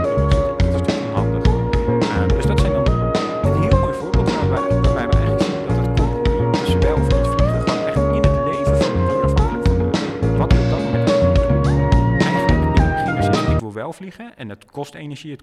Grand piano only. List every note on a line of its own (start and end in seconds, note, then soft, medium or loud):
0.00 1.47 C#3 medium
0.00 0.03 C#4 medium
0.00 0.24 C#4 medium
0.00 0.03 F4 medium
0.00 0.24 F4 medium
0.00 0.03 G#4 medium
0.00 0.24 G#4 medium
0.00 0.04 A#4 medium
0.00 0.32 C#5 medium
0.04 0.25 A#4 medium
0.31 0.63 C#4 medium
0.31 0.63 F4 medium
0.31 0.63 G#4 medium
0.31 0.64 C#5 medium
0.74 1.05 C#4 medium
0.74 1.05 F4 medium
0.74 1.06 G#4 medium
0.74 1.06 C#5 medium
0.89 1.41 C#6 medium
1.16 1.38 C#4 medium
1.16 1.38 F4 medium
1.16 1.38 G#4 medium
1.16 1.38 A#4 medium
1.45 2.26 A#2 medium
1.45 1.76 C#4 medium
1.45 1.76 F4 medium
1.45 1.77 G#4 medium
1.45 1.77 A#4 medium
1.87 2.19 C#4 medium
1.87 2.19 F4 medium
1.87 2.19 G#4 medium
1.87 2.19 C5 medium
2.29 2.51 C#4 medium
2.29 2.51 F4 medium
2.29 2.51 G#4 medium
2.29 2.51 A#4 medium
2.59 2.90 C#4 medium
2.59 2.90 F4 medium
2.59 2.90 G#4 medium
2.59 2.90 A#4 medium
3.01 3.32 C#4 medium
3.01 3.32 F4 medium
3.01 3.33 G#4 medium
3.01 3.33 A#4 medium
3.44 4.00 C#4 medium
3.44 4.00 F4 medium
3.44 4.00 F#4 medium
3.44 3.50 A4 medium
3.51 4.04 A#4 medium
4.14 4.45 C#4 medium
4.14 4.45 F4 medium
4.14 4.46 F#4 medium
4.14 4.46 A#4 medium
4.56 4.77 C#4 medium
4.56 4.77 F4 medium
4.56 4.77 F#4 medium
4.56 4.78 A#4 medium
4.84 5.16 C#4 medium
4.84 5.16 F4 medium
4.84 5.16 F#4 medium
4.84 5.16 G#4 medium
5.27 5.58 C#4 medium
5.27 5.59 F4 medium
5.27 5.59 F#4 medium
5.27 5.59 A#4 medium
5.69 6.50 A#2 medium
5.69 6.26 C#4 medium
5.69 6.26 F4 medium
5.69 6.26 G#4 medium
5.69 6.26 A#4 medium
6.39 6.71 C#4 medium
6.39 6.71 F4 medium
6.39 6.71 G#4 medium
6.39 6.72 C#5 medium
6.82 7.03 C#4 medium
6.82 7.03 F4 medium
6.82 7.04 G#4 medium
6.82 7.04 C5 medium
7.10 7.42 C#4 medium
7.10 7.42 F4 medium
7.10 7.43 G#4 medium
7.10 7.43 A#4 medium
7.53 7.85 C#4 medium
7.53 7.85 F4 medium
7.53 7.85 G#4 medium
7.53 7.85 A#4 medium
7.96 8.77 C#3 medium
7.96 8.53 C#4 medium
7.96 8.53 F4 medium
7.96 8.53 G#4 medium
7.96 8.53 A#4 medium
8.66 8.98 C#4 medium
8.66 8.98 F4 medium
8.66 8.98 G#4 medium
8.66 8.99 A#4 medium
9.09 9.30 C#4 medium
9.09 9.30 F4 medium
9.09 9.30 G#4 medium
9.09 9.30 A#4 medium
9.37 9.69 C#4 medium
9.37 9.69 F4 medium
9.37 9.69 G#4 medium
9.37 9.69 A#4 medium
9.79 10.11 C#4 medium
9.79 10.11 F4 medium
9.79 10.11 G#4 medium
9.79 10.12 A#4 medium
10.22 10.43 C#4 medium
10.22 10.43 F4 medium
10.22 10.44 G#4 medium
10.22 10.44 A#4 medium
10.51 11.32 A#2 medium
10.51 10.82 C#4 medium
10.51 10.82 F4 medium
10.51 10.82 A#4 medium
10.51 10.83 C#5 medium
10.93 11.35 C#4 medium
10.93 11.35 F4 medium
10.93 11.35 A#4 medium
10.93 11.35 C#5 medium
11.50 11.71 C#4 medium
11.50 11.71 F4 medium
11.50 11.71 A#4 medium
11.50 11.71 C#5 medium
11.78 12.20 C#4 medium
11.78 12.20 F4 medium
11.78 12.20 A#4 medium
11.78 12.20 C#5 medium
12.35 12.49 C#4 medium
12.35 12.49 F4 medium
12.35 12.48 A#4 medium
12.35 12.49 C#5 loud
12.49 13.30 D#3 medium
12.49 13.05 D#4 medium
12.49 13.05 G4 medium
12.49 13.06 A#4 medium
12.49 13.06 D#5 loud
13.19 13.60 D#4 medium
13.19 13.60 G4 medium
13.19 13.60 A#4 medium
13.19 13.60 D#5 medium